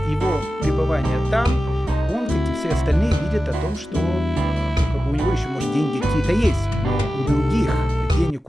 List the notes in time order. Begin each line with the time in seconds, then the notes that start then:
Already playing: G1 A3 B3 D4 A4 F#5
0.20 D4 F#4 A4 B4, open hi-hat
0.42 closed hi-hat, high conga
0.60 A3 D#4 D5, closed hi-hat, low conga
0.64 C2 G4
1.03 B1 D#4 G4 A4 C5, closed hi-hat, low conga
1.25 closed hi-hat
1.45 C2, kick, cross-stick, closed hi-hat, high conga
1.67 muted clean electric guitar stroke
1.87 C2 D#4 A4 C5, closed hi-hat, high conga
2.08 closed hi-hat
2.26 D2 A3 C4 E4, closed hi-hat, low conga
2.30 E4 F#4
2.70 C2 E4 F#4 C5, closed hi-hat, low conga
2.91 D2 D4, kick, closed hi-hat
3.11 D2 D4, kick, cross-stick, closed hi-hat
3.51 E4 F#4 C5, open hi-hat
3.74 closed hi-hat, high conga
3.91 G3 B3 D4, closed hi-hat, low conga
3.96 E2 E4 F#4
4.36 D2 D4 G4 B4, closed hi-hat, low conga
4.56 closed hi-hat
4.77 B1, kick, cross-stick, closed hi-hat, high conga
4.99 muted clean electric guitar stroke
5.13 F4
5.18 A1 D4 F#4 G4 B4, closed hi-hat, high conga
5.40 closed hi-hat
5.57 A3 B3 G4, closed hi-hat, low conga
5.62 D4 F#5
6.01 G1 D4 F#4 B4, closed hi-hat, high conga, low conga
6.23 closed hi-hat, high conga
6.43 G1 E4, kick, snare
6.72 mid tom
6.85 D4 F#4 G4 B4
6.99 floor tom
7.07 high conga
7.25 C2 A3 D4 D#4 A4, closed hi-hat, low conga
7.31 G4
7.68 B1 D#4 A4 C5, closed hi-hat, low conga
7.89 closed hi-hat
8.10 C2 G4, kick, cross-stick, closed hi-hat, high conga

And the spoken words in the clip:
его пребывания там, он, как и все остальные, видит о том, что, э, ну, как бы у него еще, может, деньги какие-то есть, но у других денег